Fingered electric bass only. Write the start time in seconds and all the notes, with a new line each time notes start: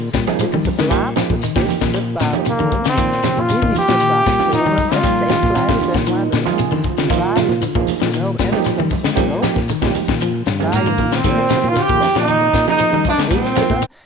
0.14 A#2
0.41 muted fingered electric bass stroke
0.54 D#3
0.80 D3
0.91 A#2
1.30 A#2
1.56 A#2
1.69 muted fingered electric bass stroke
1.81 A#2
2.21 A#2
2.47 muted fingered electric bass stroke
2.60 D#3
2.86 D3
2.98 A#2
3.37 A#2
3.62 A#2
3.76 muted fingered electric bass stroke
3.89 A#2
4.27 A#2
4.53 muted fingered electric bass stroke
4.66 D#3
4.92 D3
5.04 A#2
5.43 A#2
5.69 A#2
5.81 muted fingered electric bass stroke
5.95 A#2
6.33 A#2
6.58 muted fingered electric bass stroke
6.72 D#3
6.98 D3
7.10 A#2
7.49 A#2
7.75 A#2
8.02 A#2
8.39 A#2
8.66 muted fingered electric bass stroke
8.80 D#3
9.04 D3
9.17 A#2
9.56 A#2
9.82 A#2
10.09 A#2
10.46 G2
10.73 G#2
10.98 A#2
11.24 A#2
11.64 A#2
11.89 A#2
12.15 A#2
12.54 A#2
12.80 muted fingered electric bass stroke
12.93 D#3
13.18 D3
13.31 A#2
13.70 A#2